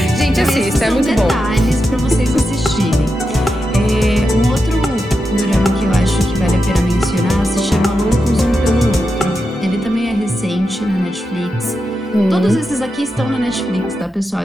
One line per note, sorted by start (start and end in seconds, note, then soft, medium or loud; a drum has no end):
0.00 0.13 E2 medium
0.00 0.77 G3 medium
0.00 2.89 G3 medium
0.00 0.77 D4 medium
0.00 0.75 E4 medium
0.00 0.18 F#4 loud
0.00 0.77 F#4 medium
0.00 0.77 A4 medium
0.00 0.73 D5 medium
0.00 0.73 F#5 medium
0.00 0.73 A5 medium
0.08 mid tom medium
0.08 open hi-hat soft
0.08 shaker soft
0.20 0.54 E2 medium
0.20 0.45 F#5 medium
0.20 kick medium
0.20 open hi-hat soft
0.20 high bongo medium
0.20 shaker soft
0.36 open hi-hat soft
0.48 cross-stick medium
0.48 high conga loud
0.48 shaker medium
0.62 open hi-hat soft
0.62 low conga medium
0.62 shaker soft
0.74 0.84 A1 loud
0.74 1.13 A3 medium
0.74 1.13 C4 medium
0.74 2.91 C4 medium
0.74 1.13 E4 medium
0.74 1.00 G4 medium
0.74 1.14 G4 medium
0.74 1.14 B4 medium
0.74 7.26 B5 medium
0.74 kick loud
0.74 open hi-hat medium
0.74 shaker soft
0.90 open hi-hat soft
0.90 high bongo soft
1.03 shaker medium
1.15 1.25 A1 loud
1.15 2.89 A3 medium
1.15 2.90 C4 medium
1.15 2.90 E4 medium
1.15 2.91 G4 medium
1.15 open hi-hat soft
1.15 high conga medium
1.15 shaker soft
1.19 2.92 B4 medium
1.30 kick loud
1.30 cross-stick medium
1.30 open hi-hat medium
1.30 high bongo medium
1.30 shaker soft
1.44 shaker soft
1.57 1.90 A1 medium
1.57 mid tom medium
1.57 shaker medium
1.72 open hi-hat soft
1.72 shaker soft
1.84 kick loud
1.84 open hi-hat medium
1.84 high bongo soft
1.84 shaker soft
1.98 2.31 A1 medium
1.98 open hi-hat soft
1.98 high conga medium
2.11 2.36 A4 medium
2.11 low conga medium
2.11 shaker medium
2.26 open hi-hat soft
2.26 high bongo medium
2.26 shaker soft
2.38 2.72 A1 medium
2.38 2.63 B4 medium
2.38 kick loud
2.38 open hi-hat medium
2.38 shaker soft
2.53 open hi-hat soft
2.66 cross-stick medium
2.66 high conga medium
2.66 shaker medium
2.80 mid tom medium
2.80 open hi-hat soft
2.80 high bongo soft
2.80 low conga medium
2.80 shaker soft
2.92 3.02 B1 loud
2.92 3.31 A3 medium
2.92 3.31 B3 medium
2.92 3.31 D4 medium
2.92 3.32 F#4 medium
2.92 4.82 A4 medium
2.92 3.32 B4 medium
2.92 4.82 D5 medium
2.92 3.18 D5 medium
2.92 kick loud
2.92 open hi-hat medium
2.92 shaker soft
3.07 open hi-hat soft
3.20 3.45 F#5 medium
3.20 high bongo medium
3.20 shaker medium
3.32 3.43 B1 loud
3.32 4.81 A3 medium
3.32 4.82 B3 medium
3.32 4.83 D4 medium
3.32 4.83 F#4 medium
3.32 open hi-hat soft
3.32 high conga medium
3.32 shaker soft
3.37 4.84 B4 medium
3.47 kick loud
3.47 cross-stick medium
3.47 open hi-hat medium
3.47 shaker soft
3.62 shaker soft
3.74 4.08 B1 loud
3.74 4.00 D5 medium
3.74 mid tom medium
3.74 high bongo medium
3.74 shaker medium
3.89 open hi-hat soft
3.89 shaker soft
4.02 4.18 B4 medium
4.02 kick loud
4.02 open hi-hat medium
4.02 shaker soft
4.16 4.57 B1 medium
4.16 open hi-hat soft
4.16 high bongo medium
4.16 high conga medium
4.29 4.54 A4 loud
4.29 low conga medium
4.29 shaker medium
4.44 mid tom medium
4.44 open hi-hat soft
4.44 shaker soft
4.57 4.90 A1 medium
4.57 kick medium
4.57 open hi-hat medium
4.57 shaker soft
4.71 open hi-hat soft
4.71 high bongo soft
4.83 7.28 C4 medium
4.83 7.28 G4 medium
4.83 cross-stick medium
4.83 high conga medium
4.83 shaker medium
4.98 open hi-hat soft
4.98 low conga medium
4.98 shaker soft
5.10 5.21 A1 loud
5.10 5.49 A3 medium
5.10 5.50 C4 medium
5.10 5.50 E4 medium
5.10 5.36 G4 medium
5.10 5.50 G4 medium
5.10 5.51 B4 medium
5.10 kick loud
5.10 open hi-hat medium
5.10 high bongo medium
5.10 shaker soft
5.25 open hi-hat soft
5.38 shaker medium
5.51 5.61 A1 medium
5.51 7.26 A3 medium
5.51 7.26 C4 medium
5.51 7.27 E4 medium
5.51 7.28 G4 medium
5.51 open hi-hat soft
5.51 high conga medium
5.51 shaker soft
5.56 7.28 B4 medium
5.65 kick medium
5.65 cross-stick medium
5.65 open hi-hat medium
5.65 high bongo medium
5.65 shaker soft
5.80 shaker soft
5.93 6.27 A1 medium
5.93 mid tom medium
5.93 shaker medium
6.08 open hi-hat soft
6.08 high bongo medium
6.08 shaker soft
6.21 kick loud
6.21 open hi-hat medium
6.21 shaker soft
6.34 6.68 A1 medium
6.34 open hi-hat soft
6.34 high conga medium
6.48 6.73 A4 medium
6.48 low conga medium
6.48 shaker medium
6.63 open hi-hat soft
6.63 high bongo medium
6.63 shaker soft
6.75 7.08 A1 medium
6.75 7.00 B4 medium
6.75 kick medium
6.75 open hi-hat medium
6.75 shaker soft
6.90 open hi-hat soft
7.02 cross-stick medium
7.02 high bongo medium
7.02 high conga medium
7.02 shaker medium
7.17 mid tom medium
7.17 open hi-hat soft
7.17 low conga medium
7.17 shaker soft
7.28 7.39 E2 loud
7.28 7.67 G3 medium
7.28 7.68 D4 medium
7.28 7.68 E4 medium
7.28 7.68 F#4 medium
7.28 8.38 A4 medium
7.28 7.69 A4 medium
7.28 7.55 B4 medium
7.28 9.46 F#5 medium
7.28 9.46 D6 medium
7.28 kick loud
7.28 open hi-hat medium
7.28 shaker soft
7.45 open hi-hat soft
7.57 7.82 D5 medium
7.57 high bongo soft
7.57 shaker medium
7.69 7.80 E2 loud
7.69 8.36 G3 medium
7.69 8.37 D4 medium
7.69 8.37 E4 medium
7.69 8.38 F#4 medium
7.69 open hi-hat soft
7.69 high conga medium
7.69 shaker soft
7.74 8.38 A4 loud
7.84 kick loud
7.84 cross-stick medium
7.84 open hi-hat medium
7.84 shaker soft
7.99 open hi-hat soft
7.99 high bongo medium
7.99 shaker soft
8.12 8.45 D2 loud
8.12 8.36 B4 medium
8.12 mid tom medium
8.12 shaker medium
8.26 open hi-hat soft
8.26 shaker soft
8.37 9.20 A3 medium
8.37 9.20 C4 medium
8.37 9.21 D4 medium
8.37 9.22 F#4 medium
8.37 8.55 C5 medium
8.37 9.47 C5 medium
8.37 kick loud
8.37 open hi-hat medium
8.37 shaker soft
8.42 9.22 C5 loud
8.53 8.86 D2 medium
8.53 open hi-hat soft
8.53 high bongo medium
8.53 high conga medium
8.53 shaker soft
8.66 8.91 A4 loud
8.66 low conga medium
8.66 shaker medium
8.81 mid tom medium
8.81 open hi-hat soft
8.81 shaker soft
8.93 9.03 A1 medium
8.93 kick medium
8.93 open hi-hat medium
8.93 high bongo medium
8.93 shaker soft
9.08 open hi-hat soft
9.21 cross-stick medium
9.21 high conga loud
9.21 shaker medium
9.36 open hi-hat soft
9.36 low conga medium
9.36 shaker soft
9.45 11.62 A3 medium
9.45 11.62 C4 medium
9.45 11.64 C4 medium
9.45 11.63 E4 medium
9.45 11.64 G4 medium
9.45 11.64 A4 medium
9.45 14.02 B4 medium
9.45 11.64 G5 medium
9.50 11.64 B4 medium
10.30 mid tom medium
11.53 mid tom medium
11.64 13.53 A3 medium
11.64 13.55 A3 medium
11.64 13.53 B3 medium
11.64 13.55 D4 medium
11.64 13.54 D4 medium
11.64 13.54 F#4 medium
11.68 13.55 B4 medium
12.48 mid tom medium
13.17 mid tom medium
13.54 14.02 G3 medium
13.54 14.02 A3 medium
13.54 14.02 C4 medium
13.54 14.02 E4 medium
13.54 14.02 G4 medium
13.54 14.02 A4 medium
13.59 14.02 B4 medium
13.84 14.02 G4 medium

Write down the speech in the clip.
Gente, então, assista, é muito bom. detalhes para vocês assistirem. É, um outro dorama que eu acho que vale a pena mencionar se chama Loucos Um Pelo Outro. Ele também é recente na Netflix. Hum. Todos esses aqui estão na Netflix, tá, pessoal?